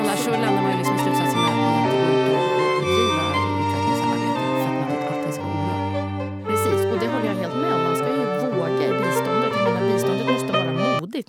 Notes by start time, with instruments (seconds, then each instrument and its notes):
Already playing: cello D3, viola D4, violin F#4
0.33 cello C3, viola D4, violin A4 F#5
0.47 violin G5
0.72 violin A5
0.84 viola D4, violin A4 C6
0.98 violin A#5
1.11 violin A5
1.35 cello A#2, viola D4, violin A#4 D6
1.48 violin A#5
1.60 violin G5
1.84 cello C3, viola G4, violin A4 D#5
2.33 cello D3, viola F#4, violin C5 A5
2.59 violin C6
2.83 cello F#2, viola F#4, violin C5 D6
3.09 viola D#4
3.34 cello G2, viola D4, violin A#4 C6
3.60 violin A#5
3.86 cello A#2
4.36 cello C3, viola D#4, violin C5 A5
4.61 violin G5
4.87 cello D3, viola D4, violin C5 F#5
5.12 violin F#5
5.39 cello G2, viola D4, violin A#4 G5
5.94 violin D5
6.20 violin C5
6.45 cello G2, viola A4, violin D5 A#5
6.71 viola G4
6.96 cello A#2, viola F4
7.11 viola D#4
7.23 viola D4
7.50 cello C3, viola A4, violin D#5 A5
8.00 cello D3, violin D5 F#5
8.51 cello C3, viola F#4, violin D5 A5
8.65 viola G4
8.91 viola A4
9.02 viola C5, violin D5 A5
9.16 viola A#4
9.27 viola A4
9.52 cello A#2, viola D5, violin D5 A#5
9.67 viola A#4
9.79 viola G4
10.02 cello C3, viola G4, violin D#5 A5
10.27 viola C5
10.53 cello C3, viola D#5
10.77 viola D5, violin D#5 G5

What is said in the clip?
Annars så landar man ju liksom i slutsatserna i att det går inte att, att bedriva utvecklingssamarbeten för att man, allting ska vara orört. Precis, och det håller jag helt med om. Man ska ju våga i biståndet. Jag menar, biståndet måste vara modigt.